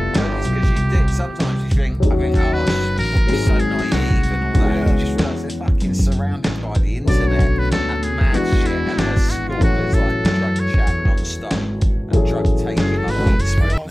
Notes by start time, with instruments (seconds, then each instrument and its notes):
Already playing: upright bass F1, upright piano G3 B3 E4 F4 A4, muted trumpet A4
0.13 upright bass G1, snare, closed hi-hat
0.18 muted trumpet G4
0.45 upright bass B1, closed hi-hat
0.63 kick
0.76 upright bass C2, closed hi-hat
0.95 kick
1.08 closed hi-hat
1.27 muted upright bass stroke
1.40 upright bass C2, snare, closed hi-hat
1.71 kick, closed hi-hat
2.00 upright bass D#2, upright piano F#3 C#4, kick, closed hi-hat
2.04 upright piano D#4 G#4
2.12 upright piano F#4
2.34 muted trumpet A4, kick, closed hi-hat
2.53 muted trumpet B4
2.66 upright bass F#1, snare, closed hi-hat
2.98 upright bass A1, muted trumpet A#4, open hi-hat
3.16 kick, closed hi-hat
3.27 upright bass G#1, upright piano F#3 G#3 C4, closed hi-hat
3.31 upright piano D#4 G#4
3.47 kick
3.60 muted trumpet G#4, closed hi-hat
3.79 muted upright bass stroke, snare, closed hi-hat
3.92 upright bass C2, muted trumpet F#4, snare, closed hi-hat
4.11 kick
4.23 closed hi-hat
4.53 upright bass C#2, upright piano E3 G#3 B3 C#4, kick, closed hi-hat
4.58 upright piano F#4
4.65 upright piano G#4
4.86 kick, closed hi-hat
5.18 upright bass E2, snare, closed hi-hat
5.50 closed hi-hat
5.68 kick
5.80 upright bass F#2, closed hi-hat
5.99 kick
6.12 closed hi-hat
6.32 muted upright bass stroke
6.44 upright bass A1, snare, closed hi-hat
6.75 kick, closed hi-hat
7.04 upright bass B1, upright piano D3 A3 B3, muted trumpet D5, kick, closed hi-hat
7.09 upright piano C#4 F#4
7.27 muted trumpet C#5
7.39 kick, closed hi-hat
7.59 muted trumpet B4
7.70 upright bass D2, muted trumpet A4, snare, closed hi-hat
8.03 muted trumpet G#4, closed hi-hat
8.21 kick
8.32 upright bass E2, upright piano E3 G#3 B3 D4, muted trumpet F#4, closed hi-hat
8.37 upright piano F#4
8.53 kick
8.65 muted trumpet E4, closed hi-hat
8.84 muted upright bass stroke, snare
8.97 upright bass G#1, muted trumpet D4, snare, closed hi-hat
9.17 kick
9.30 muted trumpet F#4, closed hi-hat
9.49 muted trumpet F4
9.58 upright bass A1, upright piano E3 F#3 A3, kick, closed hi-hat
9.62 upright piano C#4 F#4, muted trumpet F#4
9.93 muted trumpet A4, kick, closed hi-hat
10.24 upright bass F#2, snare, closed hi-hat
10.56 muted trumpet C#5, closed hi-hat
10.74 muted upright bass stroke, kick
10.87 upright bass E2, closed hi-hat
11.05 kick
11.18 closed hi-hat
11.38 muted upright bass stroke
11.51 upright bass G#1, snare, closed hi-hat
11.81 kick, closed hi-hat
12.11 upright bass A1, upright piano E3 F#3 A3 C#4, kick, closed hi-hat
12.16 upright piano G#4
12.45 kick, closed hi-hat
12.76 upright bass F#1, muted trumpet G#4, snare, closed hi-hat
12.98 muted trumpet A4
13.07 upright bass G#1, muted trumpet B4, open hi-hat
13.26 kick, closed hi-hat
13.38 upright bass F#1, muted trumpet C#5, closed hi-hat
13.58 muted trumpet D5, kick
13.70 muted trumpet E5, closed hi-hat